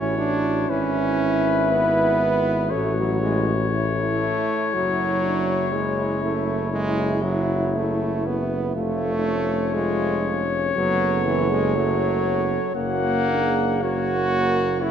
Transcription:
Already playing: tuba A1, trombone C#4, french horn section E4, euphonium F#4, cornet C#5
0.18 trombone D4
0.69 tuba G#1, trombone C#4, euphonium E4, cornet B4
1.72 trombone B3
2.71 tuba A1, trombone A3, french horn section E4, euphonium F#4, cornet C#5
2.97 trombone F#3
3.22 trombone G#3
3.73 trombone A3, euphonium E4
4.74 tuba F#1, trombone F#3, euphonium F#4
5.24 euphonium D4
5.72 trombone G#3, euphonium C#4
6.24 trombone A3
6.73 trombone G#3, euphonium E4
7.24 trombone F#3
7.75 trombone A3
8.26 trombone B3
8.74 tuba F1, trombone A3, euphonium F4, french horn section F4, cornet C#5
9.24 euphonium C#4
9.74 trombone G#3, euphonium F4
10.26 euphonium C#4
10.76 tuba F#1, trombone F#3, euphonium B3, french horn section A4
11.25 trombone E3
11.50 trombone G#3
11.75 trombone F#3, euphonium A3
12.26 euphonium B3
12.75 tuba F#1, trombone A#3, euphonium C#4, french horn section F#4, cornet F#5
13.28 euphonium D4, french horn section G#4
13.82 euphonium A#3, trombone F#4, french horn section A#4, cornet C#5
14.31 french horn section A#4
14.81 euphonium C#4, trombone E4, french horn section G#4, cornet C#5

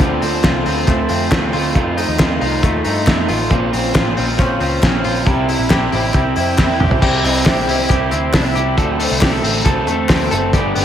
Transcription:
Already playing: clean electric guitar C4
0.00 picked electric bass D2, clean electric guitar D3 F3 A3 C4 F4, kick
0.22 picked electric bass D2, clean electric guitar A3 C4 F4, open hi-hat
0.44 picked electric bass C2, clean electric guitar D3 F3 A3 C4 F4, kick, snare, clap, closed hi-hat
0.66 picked electric bass D2, clean electric guitar A3 C4 F4, open hi-hat
0.87 picked electric bass D2, clean electric guitar F3 A3 C4 F4, kick, clap, closed hi-hat
1.09 picked electric bass F2, clean electric guitar A3 C4 F4, open hi-hat
1.31 picked electric bass D2, clean electric guitar D3 F3 A3 C4 F4, kick, snare, clap, closed hi-hat
1.52 picked electric bass D2, clean electric guitar A3 C4 F4, open hi-hat
1.74 clean electric guitar F2 C3 D#3 A3 D#4 F4, picked electric bass F2, kick, closed hi-hat
1.97 clean electric guitar D#3 A3 D#4 F4, open hi-hat
2.08 picked electric bass D#2
2.18 clean electric guitar F2 C3 D#3 A3 D#4 F4, kick, snare, clap, closed hi-hat
2.40 picked electric bass C2, clean electric guitar D#3 A3 D#4 F4, open hi-hat
2.62 picked electric bass D#2, clean electric guitar D#3 A3 D#4 F4, kick, clap, closed hi-hat
2.84 picked electric bass G2, clean electric guitar D#3 A3 D#4 F4, open hi-hat
3.06 clean electric guitar F2 C3 D#3 A3 D#4 F4, picked electric bass F2, kick, snare, clap, closed hi-hat
3.28 picked electric bass A1, clean electric guitar D#3 A3 D#4 F4, open hi-hat
3.50 picked electric bass A#1, clean electric guitar A#2 F3 C4 C#4 F4, kick, closed hi-hat
3.71 picked electric bass A#1, clean electric guitar C4 C#4 F4, open hi-hat
3.93 picked electric bass A1, clean electric guitar A#2 F3 C4 C#4 F4, kick, snare, clap, closed hi-hat
4.14 picked electric bass A#1, clean electric guitar C4 C#4 F4, open hi-hat
4.37 picked electric bass A#1, clean electric guitar F3 C4 C#4 F4, kick, clap, closed hi-hat
4.59 picked electric bass C#2, clean electric guitar C4 C#4 F4, open hi-hat
4.82 picked electric bass A#1, clean electric guitar A#2 F3 C4 C#4 F4, kick, snare, clap, closed hi-hat
5.03 picked electric bass A#1, clean electric guitar C4 C#4 F4, open hi-hat
5.25 picked electric bass C2, clean electric guitar C3 G3 C4 E4 G4, kick, closed hi-hat
5.47 clean electric guitar C4 E4 G4, open hi-hat
5.59 picked electric bass A#1
5.69 clean electric guitar C3 G3 C4 E4 G4, kick, snare, clap, closed hi-hat
5.91 picked electric bass A1, clean electric guitar C4 E4 G4, open hi-hat
6.13 picked electric bass C2, clean electric guitar G3 C4 E4 G4, kick, clap, closed hi-hat
6.36 picked electric bass F2, clean electric guitar C4 E4 G4, open hi-hat
6.57 picked electric bass E2, clean electric guitar C3 G3 C4 E4 G4, kick, snare, clap
6.79 picked electric bass A#1, clean electric guitar C4 E4 G4, mid tom
6.91 floor tom
7.00 picked electric bass C2, clean electric guitar C3 G3 C4 E4 G4, kick, crash
7.23 picked electric bass C2, clean electric guitar C4 E4 G4, hi-hat pedal, open hi-hat
7.44 picked electric bass A#1, clean electric guitar G3 C4 E4 G4, kick, snare, clap, hi-hat pedal, open hi-hat
7.67 picked electric bass C2, clean electric guitar C4 E4 G4, hi-hat pedal, open hi-hat
7.89 picked electric bass C2, clean electric guitar C3 G3 C4 E4 G4, kick, clap, hi-hat pedal, open hi-hat
8.11 picked electric bass D2, clean electric guitar C4 E4 G4, hi-hat pedal, open hi-hat
8.33 picked electric bass C2, clean electric guitar G3 C4 D4 E4 G4, kick, snare, clap, hi-hat pedal, open hi-hat
8.44 clean electric guitar E4
8.55 picked electric bass C2, clean electric guitar C4 E4 G4, hi-hat pedal, open hi-hat
8.77 picked electric bass D2, clean electric guitar D3 F#3 A3 C4 A4, kick, hi-hat pedal, open hi-hat
8.99 clean electric guitar A3 C4 A4, hi-hat pedal, open hi-hat
9.11 picked electric bass C2
9.21 clean electric guitar F#3 A3 C4 G4 A4, kick, snare, clap, hi-hat pedal
9.33 clean electric guitar A4
9.43 picked electric bass A1, clean electric guitar A3 C4 A4, hi-hat pedal, open hi-hat
9.65 picked electric bass C2, clean electric guitar D3 F#3 A3 C4 A4, kick, clap, hi-hat pedal, open hi-hat
9.87 picked electric bass E2, clean electric guitar A3 C4 A4, hi-hat pedal, open hi-hat
10.08 picked electric bass D2, clean electric guitar F#3 A3 C4 A4, kick, snare, clap, hi-hat pedal, open hi-hat
10.31 picked electric bass F#1, clean electric guitar A3 C4 A4, hi-hat pedal, open hi-hat
10.53 picked electric bass G1, clean electric guitar G2 D3 G3 B3 D4 G4, kick, hi-hat pedal, open hi-hat
10.75 picked electric bass G1, clean electric guitar G3 B3 D4 G4, hi-hat pedal, open hi-hat

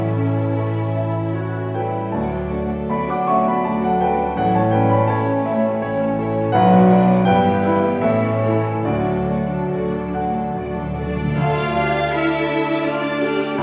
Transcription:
Already playing: double bass section A1, grand piano A1 A4 E5, timpani A2, cello section E3, french horn section E3 C#4, viola section C#4, violin section E4 A4
0.15 grand piano C#4
0.55 viola section C#4, grand piano A4
0.95 viola section E4, grand piano E5
1.34 viola section F#4, grand piano C#5
1.74 cello section G3, viola section E4, grand piano A4 B4 G5
2.12 double bass section D2, grand piano D2 D5 A5, french horn section F#3 D4, cello section A3, viola section A3, violin section F#4 D5
2.31 viola section D4, violin section A4
2.50 viola section A3, grand piano D4, violin section F#4 D5
2.69 viola section D4, violin section A4
2.88 double bass section D2, viola section A3, cello section B3, violin section F#4 D5, grand piano A4 D5 B5
3.08 cello section D4, viola section D4, violin section A4, grand piano F#5 D6
3.27 viola section A3, cello section C#4, violin section F#4 D5, grand piano E5 F#5 C#6
3.46 cello section B3, viola section D4, violin section A4, grand piano D5 B5
3.64 double bass section D2, viola section A3, cello section A3, violin section F#4 D5, grand piano D5 A5
3.82 cello section F#3, viola section D4, violin section A4, grand piano F#5
3.86 grand piano A4
4.00 cello section G3, viola section A3, violin section F#4 D5, grand piano A4 B4 G5
4.18 viola section D4, violin section A4
4.36 grand piano A1 A4 F#5, double bass section A1, french horn section E3 C#4, cello section F#3, viola section A3, violin section E4 C#5
4.55 cello section A3, viola section C#4, violin section C#4 A4, grand piano C#5 A5
4.71 cello section G3, viola section A3, grand piano C#4 B4 G5, violin section E4
4.75 violin section C#5
4.90 cello section B3, viola section C#4, violin section C#4 A4, grand piano D5 B5
5.08 double bass section A1, cello section A3, viola section A3, violin section E4 C#5, grand piano A4 C#5 A5
5.28 violin section C#4 A4, viola section C#4
5.45 viola section A3, violin section E4 C#5, grand piano E5
5.63 viola section C#4, violin section C#4 A4
5.81 double bass section A1, viola section A3, violin section E4 C#5, grand piano C#5
5.99 viola section C#4, violin section C#4 A4
6.17 viola section A3, violin section E4 C#5, grand piano A4
6.36 violin section C#4 A4, viola section C#4
6.52 double bass section B1, grand piano B1 B4 F#5, cello section F#3, viola section F#3, french horn section F#3 D4, violin section D4 B4
6.72 viola section B3, violin section F#4 D5
6.90 viola section F#3, violin section D4 B4, grand piano D4 D5
7.08 viola section B3, violin section F#4 D5
7.25 double bass section G1, grand piano G2 B4 G5, french horn section E3 B3, cello section G3, viola section G3, violin section E4 G4
7.44 viola section B3, violin section G4 B4
7.63 viola section G3, violin section E4 G4, grand piano E4 B4
7.83 viola section B3, violin section G4 B4
8.01 double bass section A1, grand piano A2 A4 E5, cello section E3, viola section A3, french horn section C#4, violin section E4 C#5
8.22 violin section C#4 A4, viola section C#4
8.43 viola section A3, violin section E4 C#5, grand piano E4 A4
8.63 violin section C#4 A4, viola section C#4
8.84 double bass section D2, grand piano D2 F#4 D5, cello section D3, french horn section F#3 D4, viola section A3, violin section F#4 D5
9.04 viola section D4, violin section A4
9.27 timpani D3, viola section A3, grand piano D4, violin section F#4 D5
9.37 timpani D3
9.45 timpani D3, viola section D4, violin section A4
9.49 violin section A4
9.54 timpani D3
9.63 timpani D3
9.69 double bass section D2, timpani D3, viola section A3, violin section F#4 D5, grand piano A4
9.88 timpani D3, viola section D4
9.92 violin section A4
10.06 timpani D3
10.12 timpani D3, viola section A3, violin section F#4 D5, grand piano F#5
10.22 timpani D3
10.31 timpani D3, viola section D4, violin section A4
10.39 timpani D3
10.47 timpani D3
10.52 double bass section D2, timpani D3, viola section A3, violin section F#4 D5
10.57 grand piano D5
10.64 timpani D3
10.72 timpani D3, viola section D4, violin section A4
10.80 timpani D3
10.89 timpani D3
10.94 timpani D3, viola section A3, cello section D4, violin section F#4 D5
10.99 grand piano A4
11.05 timpani D3
11.14 timpani D3, viola section D4, violin section A4
11.18 violin section A4
11.22 timpani D3
11.29 timpani D3
11.35 double bass section D2, grand piano D2, timpani D3, french horn section A3 D4, cello section F4, viola section A4, clarinet D5, violin section F5 A5, flute A5
11.54 violin section D6
11.73 grand piano D4, viola section G4, violin section F6
11.92 violin section A6
12.10 cello section E4, viola section A4, grand piano A4, violin section E5 F6
12.28 violin section D6
12.49 grand piano D4, violin section A5
12.65 violin section D6
12.84 cello section D4, viola section F4, violin section D5 F6, grand piano D5
13.03 violin section A6
13.21 viola section G4, grand piano A4, violin section F6
13.41 violin section D6
13.57 double bass section C#2, grand piano C#2, cello section A3, french horn section E4, viola section A4, clarinet E5, flute G5, violin section G5

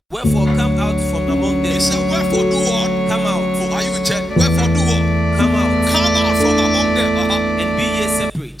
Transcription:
0.24 felt piano D2, cello F#3, violin C#5
1.28 felt piano C#4
2.32 felt piano F#4 A4
4.35 felt piano E2, cello A3, violin D5
5.39 felt piano B3
6.40 felt piano D4 A4

